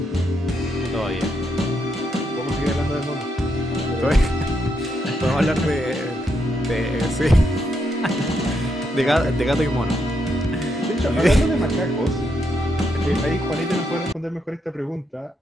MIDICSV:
0, 0, Header, 1, 5, 480
1, 0, Start_track
1, 0, Tempo, 722892
1, 329, Time_signature, 4, 2, 24, 8
1, 9379, End_track
2, 0, Start_track
2, 0, Title_t, "Violin section"
2, 0, Program_c, 0, 48
2, 326, Note_on_c, 0, 76, 65
2, 329, Note_on_c, 0, 67, 72
2, 331, Note_on_c, 0, 86, 83
2, 2231, Note_off_c, 0, 86, 0
2, 2256, Note_on_c, 0, 88, 86
2, 4141, Note_off_c, 0, 76, 0
2, 4142, Note_off_c, 0, 67, 0
2, 4153, Note_off_c, 0, 88, 0
2, 4165, Note_on_c, 0, 83, 84
2, 4166, Note_on_c, 0, 58, 76
2, 4166, Note_on_c, 0, 75, 74
2, 7980, Note_off_c, 0, 83, 0
2, 7981, Note_off_c, 0, 58, 0
2, 7981, Note_off_c, 0, 75, 0
2, 8021, Note_on_c, 0, 67, 75
2, 8022, Note_on_c, 0, 76, 69
2, 8023, Note_on_c, 0, 86, 86
2, 9379, Note_off_c, 0, 67, 0
2, 9379, Note_off_c, 0, 76, 0
2, 9379, Note_off_c, 0, 86, 0
2, 9379, End_track
3, 0, Start_track
3, 0, Title_t, "Vibraphone"
3, 0, Program_c, 1, 11
3, 0, Control_c, 1, 64, 127
3, 0, Note_on_c, 1, 57, 94
3, 0, Note_on_c, 1, 60, 82
3, 0, Note_on_c, 1, 62, 82
3, 0, Note_on_c, 1, 67, 80
3, 0, Note_on_c, 1, 69, 102
3, 84, Note_off_c, 1, 57, 0
3, 84, Note_on_c, 1, 57, 76
3, 85, Note_off_c, 1, 60, 0
3, 85, Note_on_c, 1, 60, 67
3, 89, Note_off_c, 1, 62, 0
3, 89, Note_on_c, 1, 62, 65
3, 90, Note_off_c, 1, 67, 0
3, 90, Note_on_c, 1, 67, 79
3, 299, Note_off_c, 1, 57, 0
3, 300, Note_off_c, 1, 60, 0
3, 302, Note_off_c, 1, 62, 0
3, 302, Note_off_c, 1, 67, 0
3, 314, Note_on_c, 1, 59, 81
3, 320, Note_on_c, 1, 62, 71
3, 326, Note_on_c, 1, 64, 75
3, 331, Note_on_c, 1, 67, 91
3, 338, Note_off_c, 1, 69, 0
3, 338, Control_c, 1, 64, 0
3, 464, Control_c, 1, 64, 127
3, 1014, Note_off_c, 1, 59, 0
3, 1017, Note_off_c, 1, 62, 0
3, 1020, Note_off_c, 1, 64, 0
3, 1022, Note_off_c, 1, 67, 0
3, 1035, Note_on_c, 1, 59, 77
3, 1040, Note_on_c, 1, 62, 66
3, 1045, Note_on_c, 1, 64, 71
3, 1050, Note_on_c, 1, 67, 86
3, 2215, Note_off_c, 1, 59, 0
3, 2217, Note_off_c, 1, 62, 0
3, 2220, Note_off_c, 1, 64, 0
3, 2222, Note_off_c, 1, 67, 0
3, 2241, Note_on_c, 1, 59, 83
3, 2246, Note_on_c, 1, 62, 78
3, 2250, Note_on_c, 1, 64, 78
3, 2257, Note_on_c, 1, 67, 92
3, 2937, Note_off_c, 1, 59, 0
3, 2940, Note_off_c, 1, 62, 0
3, 2942, Note_off_c, 1, 64, 0
3, 2946, Note_off_c, 1, 67, 0
3, 2966, Note_on_c, 1, 59, 73
3, 2969, Note_on_c, 1, 62, 67
3, 2973, Note_on_c, 1, 64, 74
3, 2977, Note_on_c, 1, 67, 87
3, 4140, Note_off_c, 1, 59, 0
3, 4141, Note_off_c, 1, 62, 0
3, 4143, Note_off_c, 1, 64, 0
3, 4145, Note_off_c, 1, 67, 0
3, 4166, Note_on_c, 1, 58, 88
3, 4172, Note_on_c, 1, 61, 76
3, 4176, Note_on_c, 1, 63, 77
3, 4177, Control_c, 1, 64, 0
3, 4182, Note_on_c, 1, 66, 92
3, 4288, Control_c, 1, 64, 127
3, 4860, Note_off_c, 1, 58, 0
3, 4863, Note_off_c, 1, 61, 0
3, 4865, Note_off_c, 1, 63, 0
3, 4868, Note_off_c, 1, 66, 0
3, 4882, Note_on_c, 1, 58, 80
3, 4886, Note_on_c, 1, 61, 67
3, 4893, Note_on_c, 1, 63, 74
3, 4898, Note_on_c, 1, 66, 84
3, 6058, Note_off_c, 1, 58, 0
3, 6060, Note_off_c, 1, 61, 0
3, 6063, Note_off_c, 1, 63, 0
3, 6066, Note_off_c, 1, 66, 0
3, 6082, Note_on_c, 1, 58, 84
3, 6086, Note_on_c, 1, 61, 76
3, 6091, Note_on_c, 1, 63, 77
3, 6101, Note_on_c, 1, 66, 86
3, 6778, Note_off_c, 1, 58, 0
3, 6780, Note_off_c, 1, 61, 0
3, 6782, Note_off_c, 1, 63, 0
3, 6787, Note_off_c, 1, 66, 0
3, 6807, Note_on_c, 1, 58, 77
3, 6814, Note_on_c, 1, 61, 66
3, 6816, Note_on_c, 1, 63, 74
3, 6824, Note_on_c, 1, 66, 87
3, 7388, Note_off_c, 1, 58, 0
3, 7391, Note_off_c, 1, 61, 0
3, 7392, Note_off_c, 1, 63, 0
3, 7396, Note_off_c, 1, 66, 0
3, 7415, Note_on_c, 1, 58, 90
3, 7417, Note_on_c, 1, 61, 86
3, 7423, Note_on_c, 1, 63, 84
3, 7424, Note_on_c, 1, 68, 100
3, 7544, Note_off_c, 1, 58, 0
3, 7545, Note_off_c, 1, 61, 0
3, 7548, Note_off_c, 1, 63, 0
3, 7548, Note_off_c, 1, 68, 0
3, 7768, Note_on_c, 1, 58, 73
3, 7772, Note_on_c, 1, 61, 65
3, 7775, Note_on_c, 1, 63, 67
3, 7781, Note_on_c, 1, 66, 81
3, 7981, Note_off_c, 1, 58, 0
3, 7983, Note_off_c, 1, 61, 0
3, 7985, Note_off_c, 1, 63, 0
3, 7987, Note_off_c, 1, 66, 0
3, 8006, Note_on_c, 1, 59, 78
3, 8010, Note_on_c, 1, 62, 75
3, 8018, Control_c, 1, 64, 0
3, 8018, Note_on_c, 1, 64, 77
3, 8023, Note_on_c, 1, 67, 87
3, 8121, Control_c, 1, 64, 127
3, 8700, Note_off_c, 1, 59, 0
3, 8702, Note_off_c, 1, 62, 0
3, 8706, Note_off_c, 1, 64, 0
3, 8708, Note_off_c, 1, 67, 0
3, 8727, Note_on_c, 1, 59, 75
3, 8735, Note_on_c, 1, 62, 68
3, 8739, Note_on_c, 1, 64, 69
3, 8743, Note_on_c, 1, 67, 82
3, 9379, Note_off_c, 1, 59, 0
3, 9379, Note_off_c, 1, 62, 0
3, 9379, Note_off_c, 1, 64, 0
3, 9379, Note_off_c, 1, 67, 0
3, 9379, End_track
4, 0, Start_track
4, 0, Title_t, "Upright bass"
4, 0, Program_c, 2, 32
4, 88, Note_on_c, 2, 41, 93
4, 301, Note_off_c, 2, 41, 0
4, 322, Note_on_c, 2, 28, 91
4, 1023, Note_off_c, 2, 28, 0
4, 1051, Note_on_c, 2, 35, 92
4, 1160, Note_off_c, 2, 35, 0
4, 1657, Note_on_c, 2, 31, 93
4, 1756, Note_off_c, 2, 31, 0
4, 1773, Note_on_c, 2, 28, 93
4, 1881, Note_off_c, 2, 28, 0
4, 2248, Note_on_c, 2, 28, 95
4, 2946, Note_off_c, 2, 28, 0
4, 2980, Note_on_c, 2, 35, 92
4, 3084, Note_off_c, 2, 35, 0
4, 3458, Note_on_c, 2, 31, 102
4, 3694, Note_off_c, 2, 31, 0
4, 3694, Note_on_c, 2, 28, 93
4, 3801, Note_off_c, 2, 28, 0
4, 4168, Note_on_c, 2, 35, 99
4, 4866, Note_off_c, 2, 35, 0
4, 4895, Note_on_c, 2, 30, 97
4, 5002, Note_off_c, 2, 30, 0
4, 5494, Note_on_c, 2, 39, 87
4, 5595, Note_off_c, 2, 39, 0
4, 5609, Note_on_c, 2, 35, 93
4, 5719, Note_off_c, 2, 35, 0
4, 6091, Note_on_c, 2, 35, 89
4, 6788, Note_off_c, 2, 35, 0
4, 6818, Note_on_c, 2, 30, 91
4, 6924, Note_off_c, 2, 30, 0
4, 7295, Note_on_c, 2, 39, 101
4, 7535, Note_on_c, 2, 30, 83
4, 7545, Note_off_c, 2, 39, 0
4, 7642, Note_off_c, 2, 30, 0
4, 7660, Note_on_c, 2, 30, 80
4, 7758, Note_off_c, 2, 30, 0
4, 7772, Note_on_c, 2, 35, 75
4, 7880, Note_off_c, 2, 35, 0
4, 8014, Note_on_c, 2, 28, 89
4, 8709, Note_off_c, 2, 28, 0
4, 8737, Note_on_c, 2, 35, 91
4, 8843, Note_off_c, 2, 35, 0
4, 9340, Note_on_c, 2, 31, 91
4, 9379, Note_off_c, 2, 31, 0
4, 9379, End_track
5, 0, Start_track
5, 0, Title_t, "Drums"
5, 95, Note_on_c, 9, 51, 62
5, 96, Note_on_c, 9, 38, 44
5, 161, Note_off_c, 9, 51, 0
5, 162, Note_off_c, 9, 38, 0
5, 321, Note_on_c, 9, 49, 83
5, 322, Note_on_c, 9, 36, 102
5, 327, Note_on_c, 9, 51, 90
5, 388, Note_off_c, 9, 36, 0
5, 388, Note_off_c, 9, 49, 0
5, 394, Note_off_c, 9, 51, 0
5, 566, Note_on_c, 9, 51, 66
5, 632, Note_off_c, 9, 51, 0
5, 801, Note_on_c, 9, 51, 86
5, 813, Note_on_c, 9, 38, 117
5, 867, Note_off_c, 9, 51, 0
5, 880, Note_off_c, 9, 38, 0
5, 939, Note_on_c, 9, 38, 34
5, 1006, Note_off_c, 9, 38, 0
5, 1046, Note_on_c, 9, 51, 74
5, 1052, Note_on_c, 9, 38, 102
5, 1113, Note_off_c, 9, 51, 0
5, 1118, Note_off_c, 9, 38, 0
5, 1283, Note_on_c, 9, 51, 65
5, 1293, Note_on_c, 9, 38, 35
5, 1350, Note_off_c, 9, 51, 0
5, 1360, Note_off_c, 9, 38, 0
5, 1411, Note_on_c, 9, 51, 81
5, 1420, Note_on_c, 9, 38, 107
5, 1478, Note_off_c, 9, 51, 0
5, 1487, Note_off_c, 9, 38, 0
5, 1650, Note_on_c, 9, 51, 57
5, 1660, Note_on_c, 9, 38, 41
5, 1716, Note_off_c, 9, 51, 0
5, 1726, Note_off_c, 9, 38, 0
5, 1767, Note_on_c, 9, 51, 85
5, 1772, Note_on_c, 9, 38, 109
5, 1833, Note_off_c, 9, 51, 0
5, 1838, Note_off_c, 9, 38, 0
5, 2008, Note_on_c, 9, 51, 66
5, 2074, Note_off_c, 9, 51, 0
5, 2131, Note_on_c, 9, 51, 44
5, 2197, Note_off_c, 9, 51, 0
5, 2247, Note_on_c, 9, 36, 96
5, 2248, Note_on_c, 9, 51, 89
5, 2313, Note_off_c, 9, 36, 0
5, 2314, Note_off_c, 9, 51, 0
5, 2487, Note_on_c, 9, 51, 66
5, 2500, Note_on_c, 9, 38, 51
5, 2553, Note_off_c, 9, 51, 0
5, 2566, Note_off_c, 9, 38, 0
5, 2730, Note_on_c, 9, 51, 89
5, 2736, Note_on_c, 9, 38, 122
5, 2796, Note_off_c, 9, 51, 0
5, 2802, Note_off_c, 9, 38, 0
5, 2852, Note_on_c, 9, 51, 43
5, 2918, Note_off_c, 9, 51, 0
5, 2969, Note_on_c, 9, 51, 64
5, 3035, Note_off_c, 9, 51, 0
5, 3096, Note_on_c, 9, 36, 91
5, 3162, Note_off_c, 9, 36, 0
5, 3217, Note_on_c, 9, 51, 86
5, 3283, Note_off_c, 9, 51, 0
5, 3348, Note_on_c, 9, 38, 49
5, 3415, Note_off_c, 9, 38, 0
5, 3453, Note_on_c, 9, 51, 66
5, 3464, Note_on_c, 9, 38, 38
5, 3519, Note_off_c, 9, 51, 0
5, 3531, Note_off_c, 9, 38, 0
5, 3589, Note_on_c, 9, 38, 56
5, 3655, Note_off_c, 9, 38, 0
5, 3691, Note_on_c, 9, 51, 94
5, 3701, Note_on_c, 9, 38, 123
5, 3757, Note_off_c, 9, 51, 0
5, 3768, Note_off_c, 9, 38, 0
5, 3933, Note_on_c, 9, 51, 65
5, 3939, Note_on_c, 9, 38, 48
5, 3999, Note_off_c, 9, 51, 0
5, 4005, Note_off_c, 9, 38, 0
5, 4165, Note_on_c, 9, 36, 107
5, 4169, Note_on_c, 9, 51, 73
5, 4231, Note_off_c, 9, 36, 0
5, 4235, Note_off_c, 9, 51, 0
5, 4411, Note_on_c, 9, 51, 79
5, 4478, Note_off_c, 9, 51, 0
5, 4646, Note_on_c, 9, 51, 95
5, 4656, Note_on_c, 9, 38, 127
5, 4712, Note_off_c, 9, 51, 0
5, 4722, Note_off_c, 9, 38, 0
5, 4785, Note_on_c, 9, 38, 36
5, 4852, Note_off_c, 9, 38, 0
5, 4889, Note_on_c, 9, 51, 65
5, 4955, Note_off_c, 9, 51, 0
5, 5019, Note_on_c, 9, 38, 34
5, 5086, Note_off_c, 9, 38, 0
5, 5132, Note_on_c, 9, 51, 94
5, 5198, Note_off_c, 9, 51, 0
5, 5257, Note_on_c, 9, 51, 44
5, 5323, Note_off_c, 9, 51, 0
5, 5371, Note_on_c, 9, 51, 70
5, 5375, Note_on_c, 9, 38, 91
5, 5431, Note_off_c, 9, 51, 0
5, 5431, Note_on_c, 9, 51, 66
5, 5441, Note_off_c, 9, 38, 0
5, 5445, Note_on_c, 9, 38, 86
5, 5492, Note_off_c, 9, 51, 0
5, 5492, Note_on_c, 9, 51, 67
5, 5501, Note_off_c, 9, 38, 0
5, 5501, Note_on_c, 9, 38, 78
5, 5552, Note_off_c, 9, 51, 0
5, 5552, Note_on_c, 9, 51, 66
5, 5560, Note_off_c, 9, 38, 0
5, 5560, Note_on_c, 9, 38, 83
5, 5608, Note_off_c, 9, 51, 0
5, 5608, Note_on_c, 9, 51, 89
5, 5617, Note_off_c, 9, 38, 0
5, 5617, Note_on_c, 9, 38, 115
5, 5674, Note_off_c, 9, 51, 0
5, 5683, Note_off_c, 9, 38, 0
5, 5854, Note_on_c, 9, 51, 73
5, 5921, Note_off_c, 9, 51, 0
5, 5975, Note_on_c, 9, 51, 46
5, 6042, Note_off_c, 9, 51, 0
5, 6082, Note_on_c, 9, 51, 81
5, 6088, Note_on_c, 9, 36, 99
5, 6149, Note_off_c, 9, 51, 0
5, 6155, Note_off_c, 9, 36, 0
5, 6325, Note_on_c, 9, 51, 62
5, 6333, Note_on_c, 9, 38, 57
5, 6391, Note_off_c, 9, 51, 0
5, 6399, Note_off_c, 9, 38, 0
5, 6573, Note_on_c, 9, 51, 93
5, 6575, Note_on_c, 9, 38, 124
5, 6639, Note_off_c, 9, 51, 0
5, 6641, Note_off_c, 9, 38, 0
5, 6702, Note_on_c, 9, 51, 39
5, 6769, Note_off_c, 9, 51, 0
5, 6816, Note_on_c, 9, 51, 61
5, 6882, Note_off_c, 9, 51, 0
5, 6935, Note_on_c, 9, 36, 93
5, 7002, Note_off_c, 9, 36, 0
5, 7048, Note_on_c, 9, 51, 87
5, 7115, Note_off_c, 9, 51, 0
5, 7183, Note_on_c, 9, 38, 49
5, 7250, Note_off_c, 9, 38, 0
5, 7288, Note_on_c, 9, 51, 65
5, 7300, Note_on_c, 9, 38, 47
5, 7354, Note_off_c, 9, 51, 0
5, 7366, Note_off_c, 9, 38, 0
5, 7421, Note_on_c, 9, 38, 53
5, 7488, Note_off_c, 9, 38, 0
5, 7526, Note_on_c, 9, 51, 84
5, 7538, Note_on_c, 9, 38, 127
5, 7593, Note_off_c, 9, 51, 0
5, 7605, Note_off_c, 9, 38, 0
5, 7766, Note_on_c, 9, 51, 69
5, 7776, Note_on_c, 9, 38, 47
5, 7833, Note_off_c, 9, 51, 0
5, 7842, Note_off_c, 9, 38, 0
5, 8011, Note_on_c, 9, 51, 82
5, 8013, Note_on_c, 9, 36, 117
5, 8077, Note_off_c, 9, 51, 0
5, 8079, Note_off_c, 9, 36, 0
5, 8251, Note_on_c, 9, 51, 63
5, 8318, Note_off_c, 9, 51, 0
5, 8491, Note_on_c, 9, 51, 90
5, 8498, Note_on_c, 9, 38, 110
5, 8557, Note_off_c, 9, 51, 0
5, 8564, Note_off_c, 9, 38, 0
5, 8632, Note_on_c, 9, 38, 39
5, 8698, Note_off_c, 9, 38, 0
5, 8732, Note_on_c, 9, 51, 85
5, 8741, Note_on_c, 9, 38, 100
5, 8799, Note_off_c, 9, 51, 0
5, 8808, Note_off_c, 9, 38, 0
5, 8979, Note_on_c, 9, 51, 60
5, 8987, Note_on_c, 9, 38, 39
5, 9046, Note_off_c, 9, 51, 0
5, 9054, Note_off_c, 9, 38, 0
5, 9098, Note_on_c, 9, 51, 88
5, 9109, Note_on_c, 9, 38, 115
5, 9164, Note_off_c, 9, 51, 0
5, 9175, Note_off_c, 9, 38, 0
5, 9335, Note_on_c, 9, 51, 58
5, 9348, Note_on_c, 9, 38, 43
5, 9379, Note_off_c, 9, 38, 0
5, 9379, Note_off_c, 9, 51, 0
5, 9379, End_track
0, 0, End_of_file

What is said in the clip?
todavía. Podemos seguir hablando de mono. De Podemos hablar de, de, sí, de, ga- de gato y mono. De hecho, hablando de macacos, eh, ahí Juanita nos puede responder mejor esta pregunta.